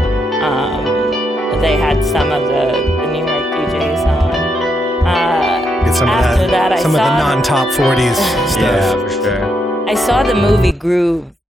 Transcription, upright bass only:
X:1
M:4/4
L:1/16
Q:"Swing 16ths" 1/4=112
K:Em
V:1 name="Upright bass" clef=bass
G,,, z4 G,,, z4 z G,,,3 G,,, z | E,, z4 E,, z4 z E,,3 D,, E,, | E,, z4 E,, z4 z E,,3 D,, E,, | D,, z4 D,, z4 z D,,3 C,, D,, |
G,,, z4 G,,, z4 z G,,,2 G,,, B,,, D,, |]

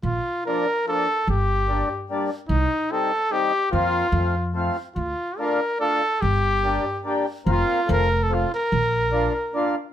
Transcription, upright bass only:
X:1
M:3/4
L:1/8
Q:"Swing" 1/4=145
K:Bb
V:1 name="Upright bass" clef=bass
B,,, z4 z | G,,,4 z2 | C,, z4 z | F,,2 F,,4 |
D,, z4 z | G,,,4 z2 | F,,, z F,,,4 | B,,,4 z2 |]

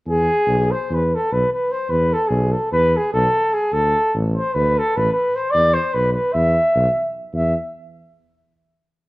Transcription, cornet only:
X:1
M:9/8
L:1/8
Q:3/8=99
K:none
V:1 name="Cornet"
^G3 c B A B B c | B A ^G A B G A2 G | A2 z c B A B B c | d c B B e4 z |
e z8 |]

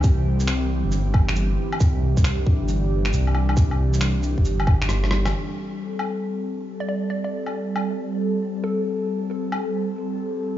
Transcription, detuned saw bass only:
X:1
M:4/4
L:1/16
Q:"Swing 16ths" 1/4=136
K:Am
V:1 name="Detuned saw bass" clef=bass
C,,6- C,, G,,,6- G,,, z2 | C,,6- C,, G,,,4- G,,, C,,4 | C,,6- C,, G,,, G,,,8 | z16 |
z16 | z16 |]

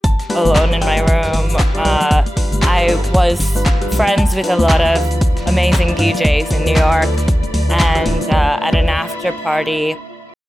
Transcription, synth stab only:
X:1
M:4/4
L:1/16
Q:"Swing 16ths" 1/4=116
K:Ddor
V:1 name="Synth stab"
z2 [G,DFB]4 [G,DFB]6- [G,DFB] [G,DFd] [G,DFB] z | z2 [G,DFB]4 [G,DFA] z4 [G,DFB]2 [G,DFB]3 | z2 [F,DEB]4 [E,F,DB]6- [E,F,DB] [F,DEd] [F,DEB] z | z2 [E,F,DB]4 [F,DEA] z4 [F,DEB]2 [F,DEB]3 |
[F,DEB] z2 [F,DEB]2 z8 z3 |]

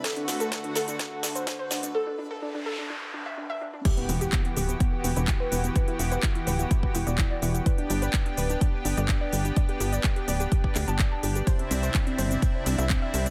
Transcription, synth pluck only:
X:1
M:4/4
L:1/16
Q:1/4=126
K:Em
V:1 name="Synth pluck"
A D D A D D A D D z D c D c D D | A D D A D D A D D z D e D e D D | G B, B, G B, B, G B, B, z B, B B, B B, B, | B E E B E E B E E z E d E d E E |
B D D B D D B D D z D d D d D D | d G G d G G d G G z G a z a G G | c C C c C C c C C z C e C e C C |]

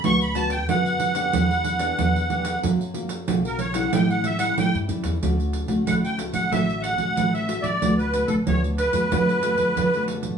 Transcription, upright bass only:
X:1
M:4/4
L:1/16
Q:1/4=92
K:Amix
V:1 name="Upright bass" clef=bass
D,,4 F,,4 E,,4 E,,4 | F,,4 B,,,4 A,,,4 A,,, G,, F,, E,, | [K:D] D,,3 D,, D,,3 A,,, A,,,3 A,,, A,,,3 A,,, | D,,3 D,, D,,3 F,, F,,3 F,, F,,3 A,,, |]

